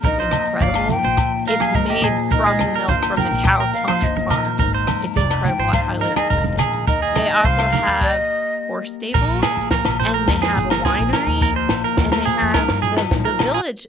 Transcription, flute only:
\new Staff \with { instrumentName = "Flute" } { \time 4/4 \key aes \lydian \tempo 4 = 106 ees''4 f''8 g''4 f''8 ees''8. r16 | ees''4 f''8 g''4 f''8 ees''8. r16 | r4. g''8 f''8 ees''16 ees''8. r8 | ees''4 f''4 ees''4. r8 |
r1 | r1 | }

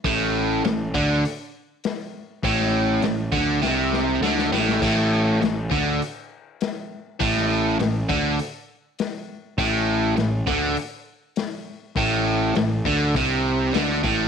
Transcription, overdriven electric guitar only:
\new Staff \with { instrumentName = "Overdriven electric guitar" } { \clef bass \time 4/4 \key a \minor \tempo 4 = 101 a,4 a,8 d8 r2 | a,4 a,8 d8 c4 d8 a,8 | a,4 a,8 d8 r2 | a,4 a,8 d8 r2 |
a,4 a,8 d8 r2 | a,4 a,8 d8 c4 d8 a,8 | }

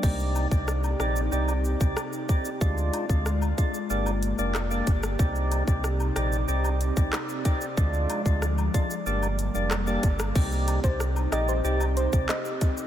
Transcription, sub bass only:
\new Staff \with { instrumentName = "Sub bass" } { \clef bass \time 4/4 \key c \minor \tempo 4 = 93 c,8. c,8. bes,,8 c,8. c,16 r4 | d,8 r16 d,8. r8 g,,8. f,,8. g,,8 | c,8. c,8. bes,,8 c,8. c,16 r4 | d,8 r16 d,8. r8 g,,8. f,,8. g,,8 |
c,8. c,8. bes,,8 c,8. c,16 r4 | }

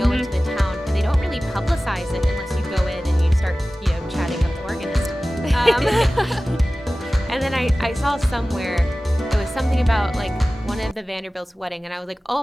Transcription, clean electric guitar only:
\new Staff \with { instrumentName = "Clean electric guitar" } { \time 4/4 \key e \minor \tempo 4 = 110 <fis' a' b' d''>8 r16 <fis' a' b' d''>8 r8. <fis' a' b' d''>4 r4 | <fis' a' b' d''>8 r16 <fis' a' b' d''>8 r8. <fis' a' b' d''>4 a''8 e''8 | <e' g' b' d''>8 r16 <e' g' b' d''>8 r8. <e' g' b' d''>4 r4 | <e' g' b' d''>8 r16 <e' g' b' d''>8 r8. <e' g' b' d''>4 r4 |
<fis' a' b' d''>8 r16 <fis' a' b' e''>8 r8. <fis' a' b' e''>4 r4 | }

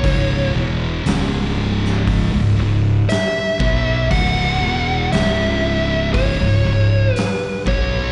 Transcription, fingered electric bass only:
\new Staff \with { instrumentName = "Fingered electric bass" } { \clef bass \time 4/4 \key cis \minor \tempo 4 = 59 cis,,8 e,,8 cis,,4~ cis,,16 cis,,16 cis,,8 r8 b,,8 | cis,,8 e,,8 cis,,4~ cis,,16 cis,,16 cis,,8 r8 b,,8 | }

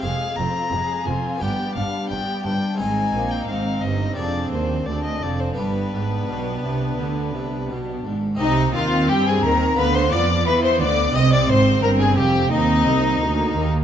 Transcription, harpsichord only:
<<
  \new Staff \with { instrumentName = "Harpsichord" } { \time 4/4 \key c \minor \tempo 4 = 87 <c' aes' c''>2 <b g' d''>2 | <aes c' ees' c''>2 <c' d' aes'>2 | <b d' g'>1 | <c' ees' g'>2 <b f'>2 |
<c' ees' g'>1 | }
  \new Staff \with { instrumentName = "Harpsichord" } { \clef bass \time 4/4 \key c \minor f,8 f,8 f,8 f,8 g,8 g,8 g,8 g,8 | aes,8 bes,8 aes,8 g,8 f,8 ees,8 d,8 f,8 | g,8 aes,8 b,8 c8 d8 c8 b,8 aes,8 | c8 ees8 g8 ees8 d8 f8 e8 d8 |
c8 aes,8 g,8 f,8 ees,8 c,8 d,8 ees,8 | }
>>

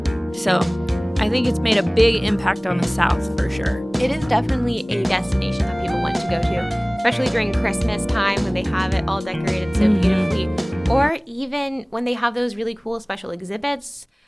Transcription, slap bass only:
\new Staff \with { instrumentName = "Slap bass" } { \clef bass \time 4/4 \key ees \lydian \tempo 4 = 108 ees,8 r16 ees16 ees,8 f,8 ges,8 ees,8 r16 f,16 c,16 ces,16 | c,8 r16 c16 c,8 d,8 c,8 r8 b,,8 a,,8 | bes,,8 r16 bes,16 bes,,8 c,8 d,8 bes,,8 r16 c,16 bes,,16 a,,16 | bes,,8 r16 bes,16 bes,,8 ces,8 bes,,8 r8 ces,8 d,8 |
ees,8 r16 ees16 ees,8 f,8 ges,8 ees,8 r16 f,16 c,16 ces,16 | }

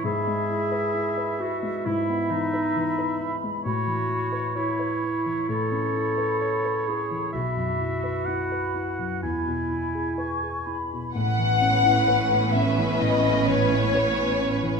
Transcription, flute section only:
\new Staff \with { instrumentName = "Flute section" } { \time 4/4 \key a \lydian \tempo 4 = 65 b''2 b''2 | b''4 b''4 b''2 | b''2 b''4 cis'''8 b''8 | fis''4. e''8 dis''8 cis''4. | }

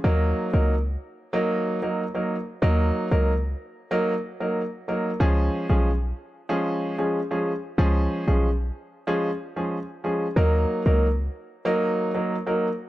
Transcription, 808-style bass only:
\new Staff \with { instrumentName = "808-style bass" } { \clef bass \time 4/4 \key ees \minor \tempo 4 = 93 ees,8 r16 des,8. r2 r8 | ees,8 r16 des,8. r2 r8 | des,8 r16 ces,8. r2 r8 | des,8 r16 ces,8. r2 r8 |
ees,8 r16 des,8. r2 r8 | }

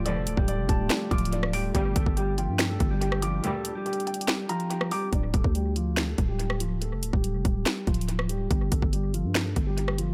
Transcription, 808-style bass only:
\new Staff \with { instrumentName = "808-style bass" } { \clef bass \time 4/4 \key d \minor \tempo 4 = 142 d,,16 f,,16 d,,16 d,,8 f,,16 d,,8 r8 d,,4. | g,,8 g,,16 g,,4 g,8. g,,4. | r1 | d,,8 d,,16 d,4.~ d,16 d,,4.~ |
d,,16 f,,16 d,,16 d,,8 f,,16 d,,8 r8 d,,4. | g,,8 g,,16 g,,4 g,8. g,,4. | }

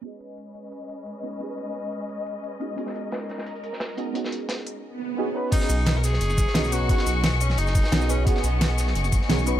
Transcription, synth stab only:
\new Staff \with { instrumentName = "Synth stab" } { \time 4/4 \key b \major \tempo 4 = 175 <b cis' dis' fis' gis'>2.~ <b cis' dis' fis' gis'>8 <b cis' dis' fis' gis'>8 | <b cis' dis' fis' gis'>2.~ <b cis' dis' fis' gis'>8 <b cis' dis' fis' gis'>8 | <b cis' dis' fis' gis'>2.~ <b cis' dis' fis' gis'>8 <b cis' dis' fis' gis'>8 | <b cis' dis' fis' gis'>2. <b cis' dis' fis' gis'>8 <b cis' dis' fis' b'>8 |
<b cis' dis' fis' gis'>2. <b cis' dis' fis' gis'>8 <b cis' dis' fis' b'>8 | <b cis' dis' fis' gis'>2. <b cis' dis' fis' gis'>8 <b cis' dis' fis' b'>8 | <b cis' dis' fis' gis'>2. <b cis' dis' fis' gis'>8 <b cis' dis' fis' b'>8 | }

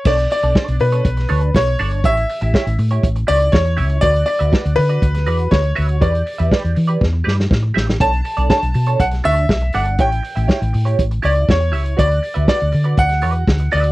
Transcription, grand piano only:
\new Staff \with { instrumentName = "Grand piano" } { \time 4/4 \key b \minor \tempo 4 = 121 d''8 d''4 b'4. cis''4 | e''4. r4 d''8 cis''4 | d''8 d''4 b'4. cis''4 | d''4. r2 r8 |
a''4 a''4 fis''8 e''4 fis''8 | g''2 r8 d''8 cis''4 | d''4 d''4 fis''4. d''8 | }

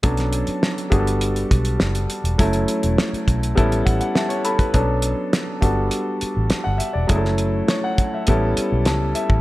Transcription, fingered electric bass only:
\new Staff \with { instrumentName = "Fingered electric bass" } { \clef bass \time 4/4 \key b \minor \tempo 4 = 102 b,,8. r8. g,,4 b,,8 fis,,8 r16 e,,16 | fis,,8 r16 e,,16 r8 b,,8 a,,8 a,,16 r4 r16 | b,,8. r8. g,,8 r8. a,,16 r16 g,,16 r16 e,,16 | fis,,4 r4 a,,8 r16 b,,16 cis,8 r16 a,,16 | }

